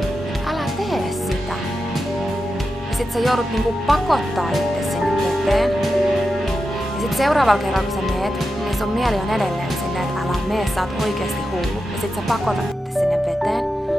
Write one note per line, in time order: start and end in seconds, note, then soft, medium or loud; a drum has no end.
0.00 0.31 F#1 medium
0.00 1.32 F3 medium
0.00 1.29 F#3 medium
0.00 0.66 G#3 medium
0.00 1.32 G#3 medium
0.00 1.97 C#4 medium
0.00 0.34 F#4 medium
0.00 1.29 G#4 medium
0.00 1.31 A#4 medium
0.00 1.30 F5 medium
0.00 1.30 G#5 medium
0.00 kick medium
0.00 closed hi-hat medium
0.05 1.34 C#4 medium
0.05 1.35 F4 medium
0.05 1.35 A#4 medium
0.35 0.63 F#1 medium
0.35 0.99 G#4 medium
0.35 kick loud
0.35 closed hi-hat medium
0.67 0.95 F#1 medium
0.67 1.64 A#3 medium
0.67 snare medium
0.67 closed hi-hat medium
0.67 tambourine soft
0.99 1.28 F#1 medium
0.99 1.67 G#4 medium
0.99 closed hi-hat soft
1.29 1.60 F#1 loud
1.29 3.90 F3 medium
1.29 2.59 F#3 medium
1.29 2.59 G#3 medium
1.29 12.72 G#4 medium
1.29 12.72 F5 medium
1.29 3.87 G#5 medium
1.29 6.44 A#5 medium
1.29 kick loud
1.29 crash loud
1.34 2.61 C#4 medium
1.34 2.63 F4 medium
1.38 2.64 A#4 medium
1.64 1.92 F#1 medium
1.64 2.60 A#3 medium
1.64 closed hi-hat soft
1.95 2.25 F#1 loud
1.95 2.93 C#4 medium
1.95 snare loud
1.95 closed hi-hat medium
1.95 tambourine medium
2.28 2.57 F#1 medium
2.28 3.58 G#4 medium
2.28 closed hi-hat soft
2.60 2.89 F#1 loud
2.60 3.24 G#3 medium
2.60 3.24 A#3 medium
2.60 3.26 C#4 medium
2.60 kick loud
2.60 closed hi-hat medium
2.64 3.28 F4 medium
2.64 3.27 A#4 medium
2.92 3.21 F#1 medium
2.92 4.55 C#4 medium
2.92 kick loud
2.92 closed hi-hat medium
3.25 3.54 F#1 loud
3.25 3.90 G#3 medium
3.25 4.21 A#3 medium
3.25 3.92 C#4 medium
3.25 snare loud
3.25 closed hi-hat medium
3.25 tambourine medium
3.29 3.94 F4 medium
3.29 3.92 A#4 medium
3.57 3.85 F#1 loud
3.57 4.87 G#4 medium
3.57 kick loud
3.57 closed hi-hat medium
3.88 4.18 F#1 loud
3.88 6.47 F3 medium
3.88 5.18 F#3 medium
3.88 5.17 G#3 medium
3.88 6.45 G#5 medium
3.88 kick loud
3.88 closed hi-hat medium
3.93 5.19 C#4 medium
3.93 5.21 F4 medium
3.93 5.22 A#4 medium
4.22 4.50 F#1 medium
4.22 5.18 A#3 medium
4.22 closed hi-hat soft
4.54 4.82 F#1 loud
4.54 5.51 C#4 medium
4.54 snare loud
4.54 closed hi-hat medium
4.54 tambourine medium
4.86 5.14 F#1 loud
4.86 6.15 G#4 medium
4.86 closed hi-hat soft
5.17 5.47 F#1 loud
5.17 5.80 G#3 medium
5.17 5.82 A#3 medium
5.17 5.83 C#4 medium
5.17 closed hi-hat medium
5.21 5.84 F4 medium
5.21 5.85 A#4 medium
5.51 5.79 F#1 medium
5.51 7.12 C#4 medium
5.51 kick loud
5.51 closed hi-hat medium
5.81 6.11 F#1 loud
5.81 6.47 G#3 medium
5.81 6.54 A#3 medium
5.81 6.47 C#4 medium
5.81 6.47 F4 medium
5.81 snare loud
5.81 closed hi-hat medium
5.81 tambourine medium
5.87 6.49 A#4 medium
6.15 6.43 F#1 loud
6.15 7.43 G#4 medium
6.15 closed hi-hat soft
6.45 6.76 C#2 loud
6.45 7.43 C#3 medium
6.45 9.04 F3 medium
6.45 9.05 F3 medium
6.45 7.47 G#3 medium
6.45 7.45 C#4 medium
6.45 7.44 F4 medium
6.45 11.60 C5 medium
6.45 11.59 C6 medium
6.45 kick loud
6.45 closed hi-hat medium
6.49 7.40 C5 loud
6.79 7.08 C#2 medium
6.79 7.76 G#3 medium
6.79 closed hi-hat soft
7.11 7.40 C#2 loud
7.11 8.07 C4 medium
7.11 snare loud
7.11 closed hi-hat medium
7.11 tambourine medium
7.42 7.72 C#2 medium
7.42 7.75 C#4 medium
7.42 7.76 F4 medium
7.42 8.73 G#4 medium
7.42 7.75 C5 medium
7.42 closed hi-hat medium
7.47 7.72 G#3 medium
7.74 8.05 C#2 loud
7.74 8.37 G#3 medium
7.74 8.41 G#3 medium
7.74 8.40 C#4 medium
7.74 8.42 F4 medium
7.74 kick medium
7.74 closed hi-hat medium
7.79 8.42 C5 medium
8.08 8.37 C#2 medium
8.08 9.69 C4 medium
8.08 kick loud
8.08 closed hi-hat medium
8.38 8.69 C#2 loud
8.38 9.06 G#3 medium
8.38 9.37 G#3 medium
8.38 9.08 C#4 medium
8.38 snare loud
8.38 closed hi-hat medium
8.38 tambourine medium
8.42 9.09 F4 medium
8.42 9.07 C5 medium
8.73 9.02 C#2 loud
8.73 10.02 G#4 medium
8.73 kick loud
8.73 closed hi-hat soft
9.02 9.34 C#2 loud
9.02 10.33 C#3 medium
9.02 11.59 F3 medium
9.02 11.63 F3 medium
9.02 kick loud
9.02 closed hi-hat medium
9.06 10.32 G#3 medium
9.06 10.35 C#4 medium
9.06 10.36 F4 medium
9.11 10.37 C5 loud
9.36 9.65 C#2 medium
9.36 10.34 G#3 medium
9.36 closed hi-hat soft
9.70 9.98 C#2 loud
9.70 10.65 C4 medium
9.70 snare loud
9.70 closed hi-hat medium
9.70 tambourine medium
10.02 10.31 C#2 loud
10.02 11.31 G#4 medium
10.02 closed hi-hat medium
10.32 10.63 C#2 medium
10.32 10.96 G#3 medium
10.32 10.98 G#3 medium
10.32 10.98 C#4 medium
10.32 kick loud
10.32 closed hi-hat medium
10.37 11.00 F4 medium
10.37 11.01 C5 medium
10.67 10.95 C#2 medium
10.67 11.70 C4 medium
10.67 kick loud
10.67 closed hi-hat medium
10.97 11.28 C#2 loud
10.97 11.62 G#3 medium
10.97 11.95 G#3 medium
10.97 11.64 C#4 medium
10.97 11.66 F4 medium
10.97 snare loud
10.97 closed hi-hat medium
10.97 tambourine medium
11.02 11.65 C5 medium
11.31 11.59 C#2 loud
11.31 11.99 G#4 medium
11.31 closed hi-hat soft
11.60 11.92 F#1 loud
11.60 12.72 F3 medium
11.60 12.72 F#3 medium
11.60 12.72 G#3 medium
11.60 12.72 G#5 medium
11.60 12.72 A#5 loud
11.64 12.72 C#4 medium
11.64 12.72 F4 medium
11.64 kick loud
11.64 closed hi-hat medium
11.69 12.72 A#4 loud
11.96 12.24 F#1 medium
11.96 12.72 A#3 medium
11.96 closed hi-hat soft
12.27 12.57 F#1 loud
12.27 12.72 C#4 medium
12.27 snare loud
12.27 closed hi-hat medium
12.27 tambourine medium
12.60 12.72 F#1 medium
12.60 12.72 G#4 medium
12.60 closed hi-hat medium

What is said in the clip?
Että älä tee sitä. Ja sit sä joudut niinku pakottaa itse sinne veteen. Ja sit seuraavalla kerralla kun sä meet, niin sun mieli on edelleen silleen, että älä mene, sä oot oikeesti hullu. Ja sit sä pakotat itse sinne veteen.